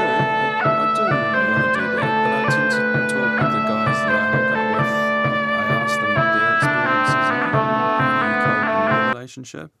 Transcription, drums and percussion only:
0.19 frame drum
0.42 frame drum
0.65 frame drum
0.87 frame drum
1.11 frame drum
1.56 frame drum
2.02 frame drum
2.25 frame drum
2.48 frame drum
2.94 frame drum
3.41 frame drum
3.63 frame drum
3.86 frame drum
4.33 frame drum
4.79 frame drum
5.24 frame drum
5.70 frame drum
5.93 frame drum
6.16 frame drum
6.39 frame drum
6.62 frame drum
7.08 frame drum
7.53 frame drum
7.77 frame drum
7.99 frame drum
8.45 frame drum
8.91 frame drum

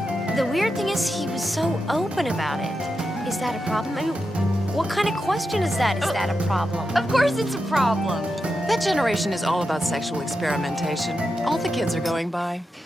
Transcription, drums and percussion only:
0.09 pandeiro
0.28 pandeiro
0.45 pandeiro
0.61 pandeiro
0.75 pandeiro
0.95 pandeiro
1.13 pandeiro
1.27 pandeiro
1.43 pandeiro
1.63 pandeiro
1.81 pandeiro
1.95 pandeiro
2.11 pandeiro
2.30 pandeiro
2.48 pandeiro
2.64 pandeiro
2.80 pandeiro
2.99 pandeiro
3.17 pandeiro
3.31 pandeiro
3.47 pandeiro
3.67 pandeiro
3.85 pandeiro
4.00 pandeiro
4.15 pandeiro
4.35 pandeiro
4.54 pandeiro
4.68 pandeiro
4.84 pandeiro
5.04 pandeiro
5.22 pandeiro
5.37 pandeiro
5.52 pandeiro
5.72 pandeiro
5.89 pandeiro
6.05 pandeiro
6.20 pandeiro
6.40 pandeiro
6.58 pandeiro
6.73 pandeiro
6.89 pandeiro
7.09 pandeiro
7.27 pandeiro
7.41 pandeiro
7.57 pandeiro
7.76 pandeiro
7.94 pandeiro
8.09 pandeiro
8.24 pandeiro
8.44 pandeiro
8.62 pandeiro
8.77 pandeiro
8.94 pandeiro
9.14 pandeiro
9.31 pandeiro
9.46 pandeiro
9.61 pandeiro
9.82 pandeiro
9.99 pandeiro
10.14 pandeiro
10.31 pandeiro
10.50 pandeiro
10.68 pandeiro
10.83 pandeiro
10.99 pandeiro
11.18 pandeiro
11.37 pandeiro
11.52 pandeiro
11.68 pandeiro
11.87 pandeiro
12.04 pandeiro

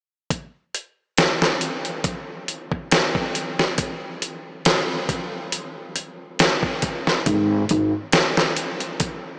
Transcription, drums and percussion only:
0.30 kick, closed hi-hat
0.75 closed hi-hat
1.18 snare, closed hi-hat
1.42 snare
1.61 closed hi-hat
1.85 closed hi-hat
2.04 kick, closed hi-hat
2.48 closed hi-hat
2.72 kick
2.91 snare, closed hi-hat
3.15 kick
3.35 closed hi-hat
3.59 snare
3.78 kick, closed hi-hat
4.22 closed hi-hat
4.65 snare, closed hi-hat
5.09 kick, closed hi-hat
5.52 closed hi-hat
5.96 closed hi-hat
6.39 snare, closed hi-hat
6.63 kick
6.82 kick, closed hi-hat
7.07 snare
7.26 kick, closed hi-hat
7.69 closed hi-hat
8.12 snare, closed hi-hat
8.37 snare
8.57 closed hi-hat
8.80 closed hi-hat
9.00 kick, closed hi-hat

